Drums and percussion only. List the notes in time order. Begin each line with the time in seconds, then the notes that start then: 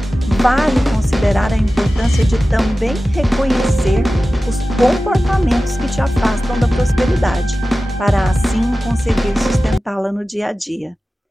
0.03 open hi-hat
0.13 kick
0.21 open hi-hat
0.31 snare
0.39 snare, open hi-hat
0.49 closed hi-hat
0.58 snare, open hi-hat
0.68 snare, open hi-hat
0.76 snare, open hi-hat
0.86 snare, open hi-hat
0.94 kick, open hi-hat
1.04 kick
1.13 snare, open hi-hat
1.22 snare
1.31 kick, open hi-hat
1.41 snare
1.49 kick, open hi-hat
1.59 kick
1.68 open hi-hat
1.77 snare, open hi-hat
1.86 kick, open hi-hat
1.96 snare
2.04 kick, open hi-hat
2.14 kick, open hi-hat
2.22 kick, open hi-hat
2.32 snare
2.41 kick, open hi-hat
2.50 kick
2.59 snare, open hi-hat
2.77 open hi-hat
2.87 snare
2.95 open hi-hat
3.05 kick
3.14 open hi-hat
3.23 snare
3.32 snare, open hi-hat
3.42 closed hi-hat
3.50 snare, open hi-hat
3.55 snare, open hi-hat
3.60 snare, open hi-hat
3.64 snare, open hi-hat
3.69 kick, open hi-hat
3.78 snare
3.87 kick, open hi-hat
3.97 kick
4.05 snare, open hi-hat
4.15 snare
4.23 kick, open hi-hat
4.33 snare
4.42 open hi-hat
4.60 open hi-hat
4.70 snare
4.79 snare, open hi-hat
4.83 snare, open hi-hat
4.88 snare, open hi-hat
4.92 snare, open hi-hat
4.97 open hi-hat
5.15 kick, open hi-hat
5.25 snare
5.33 kick, open hi-hat
5.43 kick
5.51 snare, open hi-hat
5.70 open hi-hat
5.80 snare
5.88 open hi-hat
5.98 kick
6.06 open hi-hat
6.16 snare
6.25 snare, open hi-hat
6.35 closed hi-hat
6.43 snare, open hi-hat
6.53 snare
6.61 kick, open hi-hat
6.71 snare
6.80 kick, open hi-hat
6.89 kick
6.98 snare, open hi-hat
7.08 snare
7.16 kick, open hi-hat
7.26 snare
7.35 open hi-hat
7.53 open hi-hat
7.63 snare
7.71 snare, open hi-hat
7.89 open hi-hat
8.08 kick, open hi-hat
8.17 snare
8.26 kick, open hi-hat
8.36 kick
8.44 snare, open hi-hat
8.63 open hi-hat
8.72 snare
8.81 open hi-hat
8.91 kick
8.99 open hi-hat
9.09 snare
9.18 snare, open hi-hat
9.27 closed hi-hat
9.36 snare, open hi-hat
9.41 snare, open hi-hat
9.46 snare, open hi-hat
9.50 snare, open hi-hat
9.54 kick, open hi-hat
9.64 snare
9.72 kick, open hi-hat